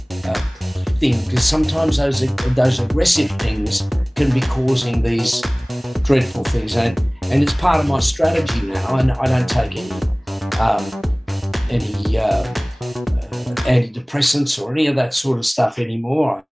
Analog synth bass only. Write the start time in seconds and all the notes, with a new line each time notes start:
0.10 F#2
0.24 F#2
0.36 F#1
0.61 F#2
0.75 F#2
0.87 F#1
1.12 F#2
1.26 F#2
1.37 F#1
1.62 F#2
1.77 F#2
1.88 G1
2.13 G2
2.27 G2
2.39 G1
2.64 G2
2.78 G2
2.90 G1
3.15 G2
3.30 G2
3.41 G1
3.66 G2
3.80 G2
3.92 B1
4.17 B2
4.31 B2
4.43 B1
4.68 B2
4.82 B2
4.93 B1
5.18 B2
5.33 B2
5.44 B1
5.69 B2
5.84 B2
5.95 F#1
6.21 F#2
6.34 F#2
6.46 F#1
6.71 F#2
6.85 F#2
6.97 F#1
7.22 F#2
7.36 F#2
7.48 F#1
7.72 F#2
7.87 F#2
7.98 F#1
8.23 F#2
8.37 F#2
8.49 F#1
8.74 F#2
8.89 F#2
9.00 F#1
9.25 F#2
9.39 F#2
9.51 F#1
9.76 F#2
9.90 F#2
10.02 G1
10.27 G2
10.41 G2
10.53 G1
10.78 G2
10.92 G2
11.03 G1
11.28 G2
11.43 G2
11.54 G1
11.79 G2
11.94 G2
12.05 B1
12.31 B2
12.44 B2
12.56 B1
12.81 B2
12.95 B2
13.07 B1
13.32 B2
13.46 B2
13.58 B1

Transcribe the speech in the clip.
uh, thing because sometimes those those aggressive things can be causing these dreadful things and and it's part of my strategy now and I don't take any um, any um, uh, antidepressants or any of that sort of stuff anymore.